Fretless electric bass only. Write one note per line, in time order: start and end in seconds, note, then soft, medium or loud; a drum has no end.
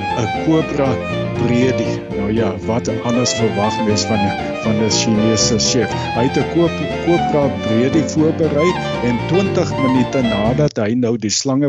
0.08 0.33 F2 medium
0.33 0.58 D#2 medium
0.58 0.84 C2 medium
0.84 1.09 F1 medium
1.09 1.33 A#1 medium
1.34 1.59 G1 medium
1.59 1.84 G#1 medium
1.85 1.98 A#1 medium
1.99 muted fretless electric bass stroke soft
2.10 2.34 C2 medium
2.35 2.61 G2 medium
2.61 2.86 F2 medium
2.87 3.00 A2 medium
3.01 muted fretless electric bass stroke soft
3.12 3.36 C3 medium
3.37 3.62 A#2 medium
3.63 3.87 A2 medium
3.87 4.12 G2 medium
4.13 4.37 F2 medium
4.38 4.51 D#2 medium
4.52 muted fretless electric bass stroke soft
4.63 4.77 D2 medium
4.79 muted fretless electric bass stroke soft
4.89 5.13 A#1 medium
5.14 5.28 B1 medium
5.40 5.64 C#2 medium
5.65 5.78 D2 medium
5.79 muted fretless electric bass stroke soft
5.89 6.14 E2 medium
6.15 6.39 F2 medium
6.40 6.64 D#2 loud
6.64 6.89 F2 medium
6.89 7.15 D#2 medium
7.16 7.41 D2 medium
7.41 7.65 F#2 medium
7.65 7.90 A2 medium
7.91 8.15 F#2 medium
8.16 8.40 G2 medium
8.41 8.66 F2 loud
8.66 8.91 D2 medium
8.92 9.17 C2 loud
9.17 9.42 A#1 medium
9.43 9.68 G1 medium
9.69 9.93 A1 medium
9.94 10.08 A#1 loud
10.19 10.43 C2 medium
10.43 10.67 D2 loud